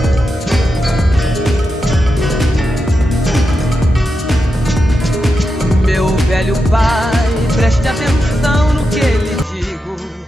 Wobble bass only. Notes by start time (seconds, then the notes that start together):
0.04 D#1
0.51 D#1
0.99 D#1
1.12 D#1
1.83 D#1
2.06 F#1
2.30 D#1
3.01 D#1
3.35 C#2
3.48 D#2
3.58 D#1
3.82 D#1
4.29 D#1
4.77 D#1
4.90 D#1
5.61 D#1
5.84 F#1
6.08 D#1
6.55 D#1
7.36 D#1
7.60 D#1
8.07 D#1
8.55 D#1
8.68 D#1
9.39 D#1